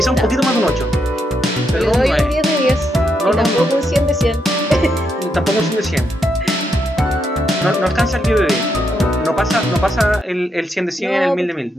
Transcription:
Already playing: fm bass D2, grand piano D4 F#4 A4 C5, soft synth lead C5
0.05 closed hi-hat
0.17 fm bass C2, grand piano D4 F#4 A4 B4, kick, closed hi-hat
0.24 grand piano C5
0.30 closed hi-hat
0.42 soft synth lead C5, snare, closed hi-hat
0.55 closed hi-hat
0.68 fm bass A1, soft synth lead B4, closed hi-hat
0.81 closed hi-hat
0.92 fm bass B1, grand piano D4 F#4 A4 B4, kick, closed hi-hat
1.06 closed hi-hat
1.18 closed hi-hat
1.31 fm bass B1, closed hi-hat
1.44 fm bass B2, snare, closed hi-hat
1.56 fm bass B2, closed hi-hat
1.69 kick, closed hi-hat
1.81 fm bass B1, closed hi-hat
1.94 fm bass B1, kick, closed hi-hat
2.06 closed hi-hat
2.19 fm bass A1, soft synth lead D5, kick, closed hi-hat
2.32 closed hi-hat
2.44 soft synth lead D5, snare, closed hi-hat
2.57 closed hi-hat
2.69 fm bass D2, kick, closed hi-hat
2.82 closed hi-hat
2.93 fm bass E2, grand piano D4 E4 F#4 B4, soft synth lead E5, kick, closed hi-hat
3.01 grand piano G4
3.08 closed hi-hat
3.20 soft synth lead D5, closed hi-hat
3.33 fm bass E2, closed hi-hat
3.45 fm bass E3, soft synth lead D5, snare, clap, closed hi-hat
3.58 fm bass E3, closed hi-hat
3.71 soft synth lead B4, closed hi-hat
3.83 fm bass E2, closed hi-hat
3.96 fm bass E2, soft synth lead D5, kick, closed hi-hat
4.09 closed hi-hat
4.21 fm bass D2, soft synth lead D5, kick, closed hi-hat
4.34 closed hi-hat
4.46 soft synth lead D5, snare, clap, closed hi-hat
4.59 closed hi-hat
4.70 fm bass E2, grand piano C4 E4 G4 A4, soft synth lead C5, kick, closed hi-hat
4.84 closed hi-hat
4.97 closed hi-hat
5.09 closed hi-hat
5.22 closed hi-hat
5.34 fm bass E2, closed hi-hat
5.47 fm bass E3, snare, clap, closed hi-hat
5.59 fm bass E3, closed hi-hat
5.72 closed hi-hat
5.84 fm bass E2, closed hi-hat
5.97 fm bass A1, kick, closed hi-hat
6.10 closed hi-hat
6.22 fm bass A1, soft synth lead E5, kick, closed hi-hat
6.35 closed hi-hat
6.48 soft synth lead E5, snare, clap, closed hi-hat
6.61 closed hi-hat
6.73 fm bass C2, kick, closed hi-hat
6.86 closed hi-hat
6.97 fm bass D2, grand piano C4 D4 E4 A4, soft synth lead F#5, kick, closed hi-hat
7.05 grand piano F#4
7.11 closed hi-hat
7.24 soft synth lead E5, closed hi-hat
7.36 fm bass D2, closed hi-hat
7.49 fm bass D3, snare, clap, closed hi-hat
7.61 fm bass D3, closed hi-hat
7.74 soft synth lead D5, closed hi-hat
7.86 fm bass D2, closed hi-hat
7.99 fm bass D2, soft synth lead C5, kick, closed hi-hat
8.12 closed hi-hat
8.24 fm bass C2, soft synth lead D5, kick, closed hi-hat
8.37 closed hi-hat
8.49 soft synth lead E5, snare, clap, closed hi-hat
8.62 closed hi-hat
8.74 fm bass A1, grand piano C4 D4 F#4 A4, soft synth lead D#5, closed hi-hat
8.88 closed hi-hat
8.99 fm bass B1, grand piano B3 D#4 F#4 A4, kick, closed hi-hat
9.13 closed hi-hat
9.25 closed hi-hat
9.38 fm bass B1, closed hi-hat
9.51 fm bass B2, snare, clap, closed hi-hat
9.63 fm bass B2, closed hi-hat
9.76 kick, closed hi-hat
9.88 fm bass B1, closed hi-hat
10.01 fm bass B1, kick, closed hi-hat
10.14 closed hi-hat

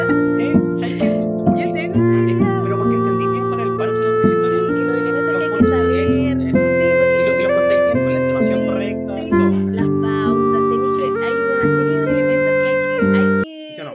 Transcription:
Already playing: felt piano A#2 F3 F4, clarinet A#4
0.09 felt piano D4
0.54 felt piano F3
1.00 felt piano A3 D5
1.46 felt piano F3 F5
1.93 felt piano A#2, clarinet F4
2.40 felt piano F3, clarinet G4
2.84 felt piano A#3
3.78 clarinet A4
4.24 felt piano F3
4.68 felt piano D4, clarinet A#4
5.60 felt piano F2, clarinet A4
6.07 felt piano C3
6.53 felt piano F3, clarinet C5
7.49 clarinet D5
7.93 felt piano C3, clarinet C5
8.40 felt piano A3
9.31 felt piano G2, clarinet F4
9.78 felt piano D3, clarinet G4
10.25 felt piano A#3
11.15 clarinet A#4
11.63 felt piano D3
12.06 felt piano D4, clarinet C5
12.98 felt piano G2, clarinet A#4

